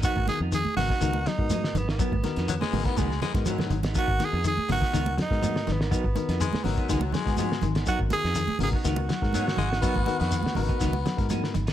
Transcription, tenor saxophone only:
\new Staff \with { instrumentName = "Tenor saxophone" } { \time 4/4 \key gis \dorian \tempo 4 = 122 fis'8 gis'8 gis'8 fis'4 dis'4 b16 b16~ | b4.~ b16 r2 r16 | fis'8 gis'8 gis'8 fis'4 dis'4 b16 b16~ | b4.~ b16 r2 r16 |
fis'8 gis'4 gis'16 fis'2~ fis'16~ | fis'2. r4 | }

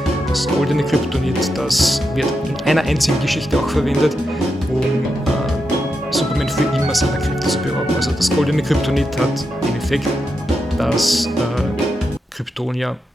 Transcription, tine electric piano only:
\new Staff \with { instrumentName = "Tine electric piano" } { \time 4/4 \key cis \minor \tempo 4 = 138 << { r1 | r1 | r2. <b' gis''>8 <dis'' b''>8~ | <dis'' b''>8 r2. r8 |
r2. <b' gis''>8 <cis'' a''>8~ | <cis'' a''>8 r2. r8 | r2 r8 fis''8 gis''4 | } \\ { <cis' fis' gis' a' cis'' fis''>4. r4. <cis' fis' gis' a' cis'' fis''>8. r16 | <cis cis' e' gis' cis'' e''>4. r4. <cis' e' gis' cis'' dis''>8. r16 | <gis, b dis' gis' b' dis''>4. r2 r8 | <cis cis' e' gis' cis'' e''>4. r4. <cis' e' gis' cis'' e''>8. r16 |
<cis' fis' a' cis'' fis''>4. r2 r8 | <cis cis' e' gis' cis'' e''>4. r4. <cis' e' gis' cis'' fis''>8. r16 | <gis, b dis' gis' b' dis''>4. r4. <b dis' gis' b' dis''>8. r16 | } >> }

